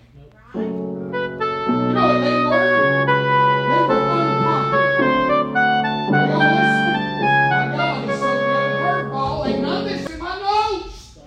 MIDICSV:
0, 0, Header, 1, 4, 480
1, 0, Start_track
1, 0, Key_signature, 3, "minor"
1, 0, Tempo, 553506
1, 489, Time_signature, 4, 2, 24, 8
1, 5765, Tempo, 560224
1, 8697, End_track
2, 0, Start_track
2, 0, Title_t, "Bandoneon"
2, 0, Program_c, 0, 23
2, 979, Note_on_c, 0, 71, 55
2, 1087, Note_off_c, 0, 71, 0
2, 1216, Note_on_c, 0, 69, 55
2, 1663, Note_off_c, 0, 69, 0
2, 1697, Note_on_c, 0, 75, 62
2, 2145, Note_off_c, 0, 75, 0
2, 2180, Note_on_c, 0, 73, 66
2, 2625, Note_off_c, 0, 73, 0
2, 2664, Note_on_c, 0, 71, 74
2, 3341, Note_off_c, 0, 71, 0
2, 3376, Note_on_c, 0, 69, 69
2, 4096, Note_on_c, 0, 73, 65
2, 4112, Note_off_c, 0, 69, 0
2, 4338, Note_off_c, 0, 73, 0
2, 4345, Note_on_c, 0, 72, 77
2, 4580, Note_off_c, 0, 72, 0
2, 4587, Note_on_c, 0, 74, 72
2, 4689, Note_off_c, 0, 74, 0
2, 4815, Note_on_c, 0, 78, 76
2, 5032, Note_off_c, 0, 78, 0
2, 5063, Note_on_c, 0, 81, 78
2, 5277, Note_off_c, 0, 81, 0
2, 5315, Note_on_c, 0, 78, 74
2, 5416, Note_off_c, 0, 78, 0
2, 5549, Note_on_c, 0, 79, 76
2, 6017, Note_on_c, 0, 81, 67
2, 6028, Note_off_c, 0, 79, 0
2, 6255, Note_off_c, 0, 81, 0
2, 6258, Note_on_c, 0, 80, 74
2, 6495, Note_off_c, 0, 80, 0
2, 6502, Note_on_c, 0, 78, 66
2, 6605, Note_off_c, 0, 78, 0
2, 6738, Note_on_c, 0, 77, 75
2, 6841, Note_off_c, 0, 77, 0
2, 6990, Note_on_c, 0, 73, 59
2, 7037, Note_off_c, 0, 73, 0
2, 7107, Note_on_c, 0, 73, 59
2, 7782, Note_off_c, 0, 73, 0
2, 8697, End_track
3, 0, Start_track
3, 0, Title_t, "Grand piano"
3, 0, Program_c, 1, 0
3, 469, Note_on_c, 1, 54, 43
3, 480, Note_on_c, 1, 57, 32
3, 486, Note_on_c, 1, 42, 41
3, 490, Note_on_c, 1, 61, 30
3, 503, Note_on_c, 1, 69, 38
3, 1404, Note_off_c, 1, 57, 0
3, 1407, Note_off_c, 1, 42, 0
3, 1407, Note_off_c, 1, 54, 0
3, 1409, Note_off_c, 1, 61, 0
3, 1415, Note_off_c, 1, 69, 0
3, 1441, Note_on_c, 1, 54, 37
3, 1453, Note_on_c, 1, 59, 34
3, 1459, Note_on_c, 1, 35, 42
3, 1463, Note_on_c, 1, 47, 46
3, 1464, Note_on_c, 1, 63, 34
3, 1476, Note_on_c, 1, 69, 44
3, 2362, Note_off_c, 1, 54, 0
3, 2368, Note_off_c, 1, 59, 0
3, 2371, Note_off_c, 1, 35, 0
3, 2373, Note_off_c, 1, 47, 0
3, 2374, Note_off_c, 1, 63, 0
3, 2380, Note_off_c, 1, 69, 0
3, 2396, Note_on_c, 1, 54, 37
3, 2409, Note_on_c, 1, 56, 37
3, 2411, Note_on_c, 1, 37, 42
3, 2414, Note_on_c, 1, 49, 44
3, 2417, Note_on_c, 1, 61, 37
3, 2427, Note_on_c, 1, 68, 41
3, 3314, Note_off_c, 1, 54, 0
3, 3320, Note_off_c, 1, 56, 0
3, 3321, Note_off_c, 1, 37, 0
3, 3323, Note_off_c, 1, 49, 0
3, 3324, Note_off_c, 1, 61, 0
3, 3329, Note_off_c, 1, 68, 0
3, 3358, Note_on_c, 1, 54, 43
3, 3371, Note_on_c, 1, 57, 38
3, 3376, Note_on_c, 1, 37, 48
3, 3378, Note_on_c, 1, 49, 44
3, 3383, Note_on_c, 1, 61, 38
3, 3392, Note_on_c, 1, 69, 45
3, 4272, Note_off_c, 1, 54, 0
3, 4279, Note_off_c, 1, 57, 0
3, 4281, Note_off_c, 1, 37, 0
3, 4282, Note_off_c, 1, 49, 0
3, 4284, Note_off_c, 1, 61, 0
3, 4289, Note_off_c, 1, 69, 0
3, 4307, Note_on_c, 1, 54, 42
3, 4322, Note_on_c, 1, 60, 35
3, 4325, Note_on_c, 1, 38, 52
3, 4325, Note_on_c, 1, 50, 48
3, 4330, Note_on_c, 1, 62, 39
3, 4339, Note_on_c, 1, 69, 41
3, 5225, Note_off_c, 1, 54, 0
3, 5232, Note_off_c, 1, 60, 0
3, 5233, Note_off_c, 1, 50, 0
3, 5234, Note_off_c, 1, 38, 0
3, 5236, Note_off_c, 1, 62, 0
3, 5241, Note_off_c, 1, 69, 0
3, 5268, Note_on_c, 1, 55, 46
3, 5279, Note_on_c, 1, 57, 40
3, 5285, Note_on_c, 1, 50, 54
3, 5287, Note_on_c, 1, 38, 49
3, 5288, Note_on_c, 1, 62, 38
3, 5301, Note_on_c, 1, 69, 48
3, 6185, Note_off_c, 1, 55, 0
3, 6190, Note_off_c, 1, 57, 0
3, 6194, Note_off_c, 1, 38, 0
3, 6194, Note_off_c, 1, 50, 0
3, 6195, Note_off_c, 1, 62, 0
3, 6202, Note_off_c, 1, 69, 0
3, 6222, Note_on_c, 1, 53, 39
3, 6231, Note_on_c, 1, 56, 39
3, 6240, Note_on_c, 1, 37, 44
3, 6242, Note_on_c, 1, 49, 42
3, 6243, Note_on_c, 1, 61, 40
3, 6259, Note_on_c, 1, 68, 42
3, 8059, Note_off_c, 1, 53, 0
3, 8063, Note_off_c, 1, 56, 0
3, 8067, Note_off_c, 1, 37, 0
3, 8068, Note_off_c, 1, 49, 0
3, 8069, Note_off_c, 1, 61, 0
3, 8077, Note_off_c, 1, 68, 0
3, 8158, Note_on_c, 1, 54, 36
3, 8170, Note_on_c, 1, 57, 34
3, 8171, Note_off_c, 1, 54, 0
3, 8173, Note_on_c, 1, 42, 42
3, 8177, Note_on_c, 1, 54, 42
3, 8179, Note_on_c, 1, 61, 31
3, 8192, Note_on_c, 1, 68, 40
3, 8697, Note_off_c, 1, 42, 0
3, 8697, Note_off_c, 1, 54, 0
3, 8697, Note_off_c, 1, 57, 0
3, 8697, Note_off_c, 1, 61, 0
3, 8697, Note_off_c, 1, 68, 0
3, 8697, End_track
4, 0, Start_track
4, 0, Title_t, "Double bass"
4, 0, Program_c, 2, 43
4, 495, Note_on_c, 2, 30, 50
4, 1411, Note_off_c, 2, 30, 0
4, 1458, Note_on_c, 2, 35, 58
4, 2371, Note_off_c, 2, 35, 0
4, 2419, Note_on_c, 2, 37, 55
4, 3325, Note_off_c, 2, 37, 0
4, 3368, Note_on_c, 2, 37, 62
4, 4277, Note_off_c, 2, 37, 0
4, 4323, Note_on_c, 2, 38, 51
4, 5233, Note_off_c, 2, 38, 0
4, 5279, Note_on_c, 2, 38, 67
4, 6191, Note_off_c, 2, 38, 0
4, 6234, Note_on_c, 2, 37, 55
4, 8065, Note_off_c, 2, 37, 0
4, 8159, Note_on_c, 2, 30, 54
4, 8697, Note_off_c, 2, 30, 0
4, 8697, End_track
0, 0, End_of_file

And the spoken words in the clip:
Right. You know what they were? They were unpopular. Yep. Are y'all listening? My God, he stole another curveball. Ain't none of this in my notes.